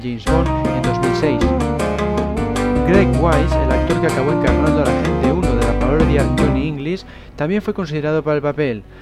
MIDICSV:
0, 0, Header, 1, 6, 480
1, 0, Start_track
1, 0, Key_signature, -3, "minor"
1, 0, Tempo, 381437
1, 340, Time_signature, 4, 2, 24, 8
1, 11030, End_track
2, 0, Start_track
2, 0, Title_t, "Grand piano"
2, 0, Program_c, 0, 0
2, 577, Note_on_c, 0, 51, 90
2, 583, Note_on_c, 0, 63, 92
2, 586, Note_on_c, 0, 75, 93
2, 972, Note_off_c, 0, 51, 0
2, 976, Note_off_c, 0, 63, 0
2, 977, Note_off_c, 0, 75, 0
2, 1052, Note_on_c, 0, 53, 70
2, 1054, Note_on_c, 0, 65, 76
2, 1060, Note_on_c, 0, 70, 81
2, 1252, Note_off_c, 0, 53, 0
2, 1254, Note_off_c, 0, 65, 0
2, 1257, Note_off_c, 0, 70, 0
2, 1295, Note_on_c, 0, 53, 71
2, 1298, Note_on_c, 0, 65, 65
2, 1303, Note_on_c, 0, 70, 70
2, 1494, Note_off_c, 0, 53, 0
2, 1496, Note_off_c, 0, 65, 0
2, 1499, Note_off_c, 0, 70, 0
2, 1535, Note_on_c, 0, 53, 76
2, 1538, Note_on_c, 0, 65, 74
2, 1543, Note_on_c, 0, 70, 72
2, 1932, Note_off_c, 0, 53, 0
2, 1934, Note_off_c, 0, 65, 0
2, 1937, Note_off_c, 0, 70, 0
2, 2012, Note_on_c, 0, 50, 91
2, 2015, Note_on_c, 0, 62, 91
2, 2019, Note_on_c, 0, 74, 88
2, 2213, Note_off_c, 0, 50, 0
2, 2215, Note_off_c, 0, 62, 0
2, 2218, Note_off_c, 0, 74, 0
2, 2255, Note_on_c, 0, 50, 73
2, 2259, Note_on_c, 0, 62, 79
2, 2263, Note_on_c, 0, 74, 72
2, 2456, Note_off_c, 0, 50, 0
2, 2458, Note_off_c, 0, 62, 0
2, 2460, Note_off_c, 0, 74, 0
2, 2494, Note_on_c, 0, 53, 78
2, 2497, Note_on_c, 0, 65, 81
2, 2505, Note_on_c, 0, 68, 81
2, 2892, Note_off_c, 0, 53, 0
2, 2894, Note_off_c, 0, 65, 0
2, 2899, Note_off_c, 0, 68, 0
2, 2979, Note_on_c, 0, 50, 90
2, 2984, Note_on_c, 0, 62, 88
2, 2987, Note_on_c, 0, 74, 90
2, 3376, Note_off_c, 0, 50, 0
2, 3379, Note_off_c, 0, 62, 0
2, 3381, Note_off_c, 0, 74, 0
2, 3464, Note_on_c, 0, 50, 83
2, 3466, Note_on_c, 0, 62, 84
2, 3471, Note_on_c, 0, 74, 82
2, 3662, Note_off_c, 0, 50, 0
2, 3663, Note_off_c, 0, 62, 0
2, 3666, Note_off_c, 0, 74, 0
2, 3697, Note_on_c, 0, 53, 72
2, 3703, Note_on_c, 0, 65, 70
2, 3706, Note_on_c, 0, 67, 76
2, 3898, Note_off_c, 0, 53, 0
2, 3902, Note_off_c, 0, 65, 0
2, 3904, Note_off_c, 0, 67, 0
2, 3943, Note_on_c, 0, 51, 88
2, 3946, Note_on_c, 0, 63, 90
2, 3947, Note_on_c, 0, 75, 85
2, 4339, Note_off_c, 0, 51, 0
2, 4341, Note_off_c, 0, 63, 0
2, 4342, Note_off_c, 0, 75, 0
2, 4423, Note_on_c, 0, 51, 84
2, 4426, Note_on_c, 0, 63, 87
2, 4430, Note_on_c, 0, 75, 94
2, 4820, Note_off_c, 0, 51, 0
2, 4822, Note_off_c, 0, 63, 0
2, 4824, Note_off_c, 0, 75, 0
2, 4906, Note_on_c, 0, 53, 85
2, 4909, Note_on_c, 0, 65, 73
2, 4913, Note_on_c, 0, 70, 77
2, 5105, Note_off_c, 0, 53, 0
2, 5107, Note_off_c, 0, 65, 0
2, 5109, Note_off_c, 0, 70, 0
2, 5141, Note_on_c, 0, 53, 74
2, 5146, Note_on_c, 0, 65, 73
2, 5151, Note_on_c, 0, 70, 76
2, 5342, Note_off_c, 0, 53, 0
2, 5345, Note_off_c, 0, 65, 0
2, 5348, Note_off_c, 0, 70, 0
2, 5385, Note_on_c, 0, 53, 78
2, 5391, Note_on_c, 0, 65, 81
2, 5392, Note_on_c, 0, 70, 76
2, 5781, Note_off_c, 0, 53, 0
2, 5785, Note_off_c, 0, 65, 0
2, 5786, Note_off_c, 0, 70, 0
2, 5867, Note_on_c, 0, 50, 84
2, 5870, Note_on_c, 0, 62, 89
2, 5874, Note_on_c, 0, 74, 87
2, 6066, Note_off_c, 0, 50, 0
2, 6068, Note_off_c, 0, 62, 0
2, 6070, Note_off_c, 0, 74, 0
2, 6106, Note_on_c, 0, 50, 77
2, 6108, Note_on_c, 0, 62, 72
2, 6114, Note_on_c, 0, 74, 78
2, 6305, Note_off_c, 0, 50, 0
2, 6306, Note_off_c, 0, 62, 0
2, 6310, Note_off_c, 0, 74, 0
2, 6347, Note_on_c, 0, 53, 78
2, 6352, Note_on_c, 0, 65, 83
2, 6355, Note_on_c, 0, 68, 83
2, 6743, Note_off_c, 0, 53, 0
2, 6745, Note_off_c, 0, 65, 0
2, 6748, Note_off_c, 0, 68, 0
2, 6827, Note_on_c, 0, 50, 90
2, 6832, Note_on_c, 0, 62, 90
2, 6833, Note_on_c, 0, 74, 97
2, 7222, Note_off_c, 0, 50, 0
2, 7225, Note_off_c, 0, 62, 0
2, 7226, Note_off_c, 0, 74, 0
2, 7307, Note_on_c, 0, 50, 89
2, 7310, Note_on_c, 0, 62, 84
2, 7313, Note_on_c, 0, 74, 84
2, 7505, Note_off_c, 0, 50, 0
2, 7507, Note_off_c, 0, 62, 0
2, 7509, Note_off_c, 0, 74, 0
2, 7550, Note_on_c, 0, 53, 74
2, 7554, Note_on_c, 0, 65, 67
2, 7556, Note_on_c, 0, 67, 66
2, 7747, Note_off_c, 0, 53, 0
2, 7750, Note_off_c, 0, 65, 0
2, 7750, Note_off_c, 0, 67, 0
2, 7788, Note_on_c, 0, 51, 93
2, 7791, Note_on_c, 0, 63, 81
2, 7795, Note_on_c, 0, 75, 89
2, 7986, Note_off_c, 0, 51, 0
2, 7988, Note_off_c, 0, 63, 0
2, 7990, Note_off_c, 0, 75, 0
2, 8015, Note_on_c, 0, 48, 84
2, 8021, Note_on_c, 0, 55, 80
2, 8021, Note_on_c, 0, 60, 74
2, 8022, Note_on_c, 0, 62, 73
2, 8027, Note_on_c, 0, 63, 77
2, 8028, Note_on_c, 0, 67, 93
2, 8245, Note_off_c, 0, 48, 0
2, 8248, Note_off_c, 0, 55, 0
2, 8248, Note_off_c, 0, 60, 0
2, 8249, Note_off_c, 0, 62, 0
2, 8252, Note_off_c, 0, 63, 0
2, 8252, Note_off_c, 0, 67, 0
2, 11030, End_track
3, 0, Start_track
3, 0, Title_t, "Trombone"
3, 0, Program_c, 1, 57
3, 335, Note_on_c, 1, 60, 107
3, 560, Note_off_c, 1, 60, 0
3, 575, Note_on_c, 1, 63, 103
3, 1056, Note_on_c, 1, 65, 110
3, 1075, Note_off_c, 1, 63, 0
3, 1534, Note_off_c, 1, 65, 0
3, 1542, Note_on_c, 1, 62, 93
3, 1780, Note_on_c, 1, 60, 100
3, 1799, Note_off_c, 1, 62, 0
3, 2021, Note_on_c, 1, 58, 91
3, 2040, Note_off_c, 1, 60, 0
3, 2247, Note_off_c, 1, 58, 0
3, 2254, Note_on_c, 1, 56, 97
3, 2482, Note_off_c, 1, 56, 0
3, 2500, Note_on_c, 1, 56, 89
3, 2980, Note_on_c, 1, 58, 88
3, 2999, Note_off_c, 1, 56, 0
3, 3217, Note_on_c, 1, 59, 104
3, 3236, Note_off_c, 1, 58, 0
3, 3943, Note_off_c, 1, 59, 0
3, 4181, Note_on_c, 1, 60, 100
3, 4291, Note_off_c, 1, 60, 0
3, 4418, Note_on_c, 1, 63, 104
3, 4906, Note_on_c, 1, 65, 94
3, 4924, Note_off_c, 1, 63, 0
3, 5379, Note_off_c, 1, 65, 0
3, 5387, Note_on_c, 1, 62, 103
3, 6102, Note_on_c, 1, 60, 101
3, 6120, Note_off_c, 1, 62, 0
3, 6347, Note_on_c, 1, 58, 86
3, 6366, Note_off_c, 1, 60, 0
3, 6577, Note_off_c, 1, 58, 0
3, 6584, Note_on_c, 1, 60, 94
3, 6694, Note_off_c, 1, 60, 0
3, 6828, Note_on_c, 1, 59, 81
3, 7739, Note_off_c, 1, 59, 0
3, 8029, Note_on_c, 1, 55, 87
3, 8253, Note_off_c, 1, 55, 0
3, 11030, End_track
4, 0, Start_track
4, 0, Title_t, "Saxophone section"
4, 0, Program_c, 2, 65
4, 337, Note_on_c, 2, 51, 90
4, 590, Note_off_c, 2, 51, 0
4, 813, Note_on_c, 2, 53, 82
4, 1067, Note_off_c, 2, 53, 0
4, 1296, Note_on_c, 2, 55, 86
4, 1550, Note_off_c, 2, 55, 0
4, 1776, Note_on_c, 2, 53, 69
4, 2030, Note_off_c, 2, 53, 0
4, 2254, Note_on_c, 2, 53, 95
4, 2830, Note_off_c, 2, 53, 0
4, 3214, Note_on_c, 2, 55, 82
4, 3470, Note_off_c, 2, 55, 0
4, 3694, Note_on_c, 2, 53, 81
4, 3950, Note_off_c, 2, 53, 0
4, 4184, Note_on_c, 2, 51, 88
4, 4438, Note_off_c, 2, 51, 0
4, 4667, Note_on_c, 2, 53, 83
4, 4920, Note_off_c, 2, 53, 0
4, 5146, Note_on_c, 2, 55, 81
4, 5400, Note_off_c, 2, 55, 0
4, 5631, Note_on_c, 2, 53, 80
4, 5884, Note_off_c, 2, 53, 0
4, 6112, Note_on_c, 2, 53, 96
4, 6683, Note_off_c, 2, 53, 0
4, 7069, Note_on_c, 2, 55, 74
4, 7321, Note_off_c, 2, 55, 0
4, 7551, Note_on_c, 2, 53, 86
4, 7802, Note_off_c, 2, 53, 0
4, 8035, Note_on_c, 2, 48, 79
4, 8200, Note_off_c, 2, 48, 0
4, 11030, End_track
5, 0, Start_track
5, 0, Title_t, "Upright bass"
5, 0, Program_c, 3, 32
5, 337, Note_on_c, 3, 36, 78
5, 1008, Note_off_c, 3, 36, 0
5, 1060, Note_on_c, 3, 34, 91
5, 1731, Note_off_c, 3, 34, 0
5, 1780, Note_on_c, 3, 38, 91
5, 2910, Note_off_c, 3, 38, 0
5, 2981, Note_on_c, 3, 31, 84
5, 3431, Note_off_c, 3, 31, 0
5, 3461, Note_on_c, 3, 35, 60
5, 3687, Note_off_c, 3, 35, 0
5, 3703, Note_on_c, 3, 36, 89
5, 4834, Note_off_c, 3, 36, 0
5, 4906, Note_on_c, 3, 34, 87
5, 5579, Note_off_c, 3, 34, 0
5, 5628, Note_on_c, 3, 38, 99
5, 6756, Note_off_c, 3, 38, 0
5, 6831, Note_on_c, 3, 31, 94
5, 7501, Note_off_c, 3, 31, 0
5, 7551, Note_on_c, 3, 36, 95
5, 7975, Note_off_c, 3, 36, 0
5, 8030, Note_on_c, 3, 36, 91
5, 8253, Note_off_c, 3, 36, 0
5, 11030, End_track
6, 0, Start_track
6, 0, Title_t, "Drums"
6, 335, Note_on_c, 9, 70, 85
6, 336, Note_on_c, 9, 75, 67
6, 338, Note_on_c, 9, 63, 34
6, 340, Note_on_c, 9, 65, 81
6, 341, Note_on_c, 9, 60, 62
6, 461, Note_off_c, 9, 70, 0
6, 462, Note_off_c, 9, 75, 0
6, 464, Note_off_c, 9, 63, 0
6, 465, Note_off_c, 9, 65, 0
6, 466, Note_off_c, 9, 60, 0
6, 576, Note_on_c, 9, 63, 32
6, 576, Note_on_c, 9, 70, 29
6, 578, Note_on_c, 9, 65, 68
6, 702, Note_off_c, 9, 63, 0
6, 702, Note_off_c, 9, 70, 0
6, 704, Note_off_c, 9, 65, 0
6, 813, Note_on_c, 9, 63, 94
6, 816, Note_on_c, 9, 66, 61
6, 817, Note_on_c, 9, 60, 56
6, 817, Note_on_c, 9, 70, 28
6, 939, Note_off_c, 9, 63, 0
6, 942, Note_off_c, 9, 60, 0
6, 942, Note_off_c, 9, 66, 0
6, 942, Note_off_c, 9, 70, 0
6, 1053, Note_on_c, 9, 70, 72
6, 1057, Note_on_c, 9, 65, 100
6, 1059, Note_on_c, 9, 63, 30
6, 1060, Note_on_c, 9, 75, 62
6, 1178, Note_off_c, 9, 70, 0
6, 1183, Note_off_c, 9, 65, 0
6, 1185, Note_off_c, 9, 63, 0
6, 1186, Note_off_c, 9, 75, 0
6, 1297, Note_on_c, 9, 63, 35
6, 1298, Note_on_c, 9, 60, 67
6, 1300, Note_on_c, 9, 70, 88
6, 1423, Note_off_c, 9, 63, 0
6, 1424, Note_off_c, 9, 60, 0
6, 1425, Note_off_c, 9, 70, 0
6, 1537, Note_on_c, 9, 63, 32
6, 1537, Note_on_c, 9, 70, 29
6, 1663, Note_off_c, 9, 63, 0
6, 1663, Note_off_c, 9, 70, 0
6, 1776, Note_on_c, 9, 70, 29
6, 1778, Note_on_c, 9, 65, 97
6, 1778, Note_on_c, 9, 66, 88
6, 1779, Note_on_c, 9, 75, 68
6, 1781, Note_on_c, 9, 63, 79
6, 1782, Note_on_c, 9, 60, 66
6, 1782, Note_on_c, 9, 61, 80
6, 1902, Note_off_c, 9, 70, 0
6, 1904, Note_off_c, 9, 65, 0
6, 1904, Note_off_c, 9, 66, 0
6, 1905, Note_off_c, 9, 75, 0
6, 1907, Note_off_c, 9, 63, 0
6, 1908, Note_off_c, 9, 60, 0
6, 1908, Note_off_c, 9, 61, 0
6, 2018, Note_on_c, 9, 65, 72
6, 2021, Note_on_c, 9, 70, 67
6, 2144, Note_off_c, 9, 65, 0
6, 2147, Note_off_c, 9, 70, 0
6, 2257, Note_on_c, 9, 70, 90
6, 2260, Note_on_c, 9, 60, 70
6, 2264, Note_on_c, 9, 63, 32
6, 2383, Note_off_c, 9, 70, 0
6, 2385, Note_off_c, 9, 60, 0
6, 2389, Note_off_c, 9, 63, 0
6, 2498, Note_on_c, 9, 60, 33
6, 2499, Note_on_c, 9, 65, 88
6, 2500, Note_on_c, 9, 70, 30
6, 2505, Note_on_c, 9, 63, 35
6, 2505, Note_on_c, 9, 75, 68
6, 2624, Note_off_c, 9, 60, 0
6, 2625, Note_off_c, 9, 65, 0
6, 2626, Note_off_c, 9, 70, 0
6, 2630, Note_off_c, 9, 75, 0
6, 2631, Note_off_c, 9, 63, 0
6, 2738, Note_on_c, 9, 65, 70
6, 2738, Note_on_c, 9, 66, 61
6, 2740, Note_on_c, 9, 70, 26
6, 2741, Note_on_c, 9, 60, 57
6, 2742, Note_on_c, 9, 63, 91
6, 2864, Note_off_c, 9, 65, 0
6, 2864, Note_off_c, 9, 66, 0
6, 2866, Note_off_c, 9, 70, 0
6, 2867, Note_off_c, 9, 60, 0
6, 2868, Note_off_c, 9, 63, 0
6, 2979, Note_on_c, 9, 60, 31
6, 2982, Note_on_c, 9, 63, 30
6, 2983, Note_on_c, 9, 70, 75
6, 3105, Note_off_c, 9, 60, 0
6, 3108, Note_off_c, 9, 63, 0
6, 3109, Note_off_c, 9, 70, 0
6, 3221, Note_on_c, 9, 60, 74
6, 3222, Note_on_c, 9, 70, 85
6, 3223, Note_on_c, 9, 63, 37
6, 3224, Note_on_c, 9, 65, 91
6, 3224, Note_on_c, 9, 75, 54
6, 3347, Note_off_c, 9, 60, 0
6, 3348, Note_off_c, 9, 70, 0
6, 3349, Note_off_c, 9, 63, 0
6, 3349, Note_off_c, 9, 65, 0
6, 3350, Note_off_c, 9, 75, 0
6, 3464, Note_on_c, 9, 63, 33
6, 3466, Note_on_c, 9, 70, 31
6, 3590, Note_off_c, 9, 63, 0
6, 3592, Note_off_c, 9, 70, 0
6, 3697, Note_on_c, 9, 60, 59
6, 3697, Note_on_c, 9, 61, 74
6, 3704, Note_on_c, 9, 63, 83
6, 3706, Note_on_c, 9, 65, 67
6, 3706, Note_on_c, 9, 66, 84
6, 3710, Note_on_c, 9, 70, 28
6, 3823, Note_off_c, 9, 60, 0
6, 3823, Note_off_c, 9, 61, 0
6, 3830, Note_off_c, 9, 63, 0
6, 3832, Note_off_c, 9, 65, 0
6, 3832, Note_off_c, 9, 66, 0
6, 3836, Note_off_c, 9, 70, 0
6, 3939, Note_on_c, 9, 60, 32
6, 3942, Note_on_c, 9, 70, 75
6, 3945, Note_on_c, 9, 63, 88
6, 4065, Note_off_c, 9, 60, 0
6, 4068, Note_off_c, 9, 70, 0
6, 4071, Note_off_c, 9, 63, 0
6, 4181, Note_on_c, 9, 65, 91
6, 4184, Note_on_c, 9, 60, 63
6, 4184, Note_on_c, 9, 70, 84
6, 4186, Note_on_c, 9, 63, 33
6, 4190, Note_on_c, 9, 75, 73
6, 4307, Note_off_c, 9, 65, 0
6, 4310, Note_off_c, 9, 60, 0
6, 4310, Note_off_c, 9, 70, 0
6, 4312, Note_off_c, 9, 63, 0
6, 4316, Note_off_c, 9, 75, 0
6, 4425, Note_on_c, 9, 70, 31
6, 4427, Note_on_c, 9, 65, 63
6, 4429, Note_on_c, 9, 63, 34
6, 4550, Note_off_c, 9, 70, 0
6, 4553, Note_off_c, 9, 65, 0
6, 4555, Note_off_c, 9, 63, 0
6, 4664, Note_on_c, 9, 60, 55
6, 4664, Note_on_c, 9, 70, 27
6, 4665, Note_on_c, 9, 63, 90
6, 4665, Note_on_c, 9, 66, 69
6, 4790, Note_off_c, 9, 60, 0
6, 4790, Note_off_c, 9, 70, 0
6, 4791, Note_off_c, 9, 63, 0
6, 4791, Note_off_c, 9, 66, 0
6, 4905, Note_on_c, 9, 75, 69
6, 4907, Note_on_c, 9, 63, 34
6, 4910, Note_on_c, 9, 70, 65
6, 4911, Note_on_c, 9, 65, 97
6, 5030, Note_off_c, 9, 75, 0
6, 5033, Note_off_c, 9, 63, 0
6, 5036, Note_off_c, 9, 70, 0
6, 5037, Note_off_c, 9, 65, 0
6, 5148, Note_on_c, 9, 60, 69
6, 5148, Note_on_c, 9, 70, 87
6, 5149, Note_on_c, 9, 63, 36
6, 5274, Note_off_c, 9, 60, 0
6, 5274, Note_off_c, 9, 70, 0
6, 5275, Note_off_c, 9, 63, 0
6, 5390, Note_on_c, 9, 63, 34
6, 5391, Note_on_c, 9, 70, 31
6, 5515, Note_off_c, 9, 63, 0
6, 5517, Note_off_c, 9, 70, 0
6, 5626, Note_on_c, 9, 60, 70
6, 5626, Note_on_c, 9, 61, 83
6, 5630, Note_on_c, 9, 70, 29
6, 5630, Note_on_c, 9, 75, 72
6, 5631, Note_on_c, 9, 63, 85
6, 5632, Note_on_c, 9, 65, 91
6, 5632, Note_on_c, 9, 66, 83
6, 5752, Note_off_c, 9, 60, 0
6, 5752, Note_off_c, 9, 61, 0
6, 5756, Note_off_c, 9, 70, 0
6, 5756, Note_off_c, 9, 75, 0
6, 5757, Note_off_c, 9, 63, 0
6, 5758, Note_off_c, 9, 65, 0
6, 5758, Note_off_c, 9, 66, 0
6, 5869, Note_on_c, 9, 70, 66
6, 5871, Note_on_c, 9, 63, 73
6, 5873, Note_on_c, 9, 65, 70
6, 5995, Note_off_c, 9, 70, 0
6, 5997, Note_off_c, 9, 63, 0
6, 5998, Note_off_c, 9, 65, 0
6, 6109, Note_on_c, 9, 60, 67
6, 6110, Note_on_c, 9, 70, 82
6, 6111, Note_on_c, 9, 63, 32
6, 6235, Note_off_c, 9, 60, 0
6, 6235, Note_off_c, 9, 70, 0
6, 6237, Note_off_c, 9, 63, 0
6, 6351, Note_on_c, 9, 60, 34
6, 6351, Note_on_c, 9, 63, 37
6, 6355, Note_on_c, 9, 65, 90
6, 6355, Note_on_c, 9, 70, 30
6, 6355, Note_on_c, 9, 75, 68
6, 6477, Note_off_c, 9, 60, 0
6, 6477, Note_off_c, 9, 63, 0
6, 6481, Note_off_c, 9, 65, 0
6, 6481, Note_off_c, 9, 70, 0
6, 6481, Note_off_c, 9, 75, 0
6, 6587, Note_on_c, 9, 60, 52
6, 6594, Note_on_c, 9, 63, 94
6, 6597, Note_on_c, 9, 70, 29
6, 6598, Note_on_c, 9, 65, 67
6, 6598, Note_on_c, 9, 66, 64
6, 6713, Note_off_c, 9, 60, 0
6, 6720, Note_off_c, 9, 63, 0
6, 6722, Note_off_c, 9, 70, 0
6, 6724, Note_off_c, 9, 65, 0
6, 6724, Note_off_c, 9, 66, 0
6, 6827, Note_on_c, 9, 60, 33
6, 6832, Note_on_c, 9, 63, 34
6, 6834, Note_on_c, 9, 70, 73
6, 6953, Note_off_c, 9, 60, 0
6, 6958, Note_off_c, 9, 63, 0
6, 6960, Note_off_c, 9, 70, 0
6, 7068, Note_on_c, 9, 60, 73
6, 7070, Note_on_c, 9, 70, 82
6, 7072, Note_on_c, 9, 63, 34
6, 7072, Note_on_c, 9, 65, 90
6, 7074, Note_on_c, 9, 75, 60
6, 7194, Note_off_c, 9, 60, 0
6, 7196, Note_off_c, 9, 70, 0
6, 7198, Note_off_c, 9, 63, 0
6, 7198, Note_off_c, 9, 65, 0
6, 7200, Note_off_c, 9, 75, 0
6, 7312, Note_on_c, 9, 65, 98
6, 7315, Note_on_c, 9, 70, 32
6, 7316, Note_on_c, 9, 63, 34
6, 7438, Note_off_c, 9, 65, 0
6, 7441, Note_off_c, 9, 70, 0
6, 7442, Note_off_c, 9, 63, 0
6, 7548, Note_on_c, 9, 70, 30
6, 7550, Note_on_c, 9, 60, 64
6, 7550, Note_on_c, 9, 61, 84
6, 7553, Note_on_c, 9, 63, 83
6, 7553, Note_on_c, 9, 66, 90
6, 7674, Note_off_c, 9, 70, 0
6, 7676, Note_off_c, 9, 60, 0
6, 7676, Note_off_c, 9, 61, 0
6, 7679, Note_off_c, 9, 63, 0
6, 7679, Note_off_c, 9, 66, 0
6, 7788, Note_on_c, 9, 63, 83
6, 7789, Note_on_c, 9, 70, 70
6, 7790, Note_on_c, 9, 66, 82
6, 7793, Note_on_c, 9, 60, 33
6, 7914, Note_off_c, 9, 63, 0
6, 7915, Note_off_c, 9, 70, 0
6, 7916, Note_off_c, 9, 66, 0
6, 7919, Note_off_c, 9, 60, 0
6, 8025, Note_on_c, 9, 75, 106
6, 8027, Note_on_c, 9, 70, 97
6, 8029, Note_on_c, 9, 64, 92
6, 8031, Note_on_c, 9, 61, 99
6, 8036, Note_on_c, 9, 66, 94
6, 8151, Note_off_c, 9, 75, 0
6, 8153, Note_off_c, 9, 70, 0
6, 8155, Note_off_c, 9, 64, 0
6, 8157, Note_off_c, 9, 61, 0
6, 8161, Note_off_c, 9, 66, 0
6, 11030, End_track
0, 0, End_of_file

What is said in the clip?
James Bond en 2006. Greg Wise, el actor que acabó encarnando al agente 1 de la parodia Johnny English, también fue considerado para el papel.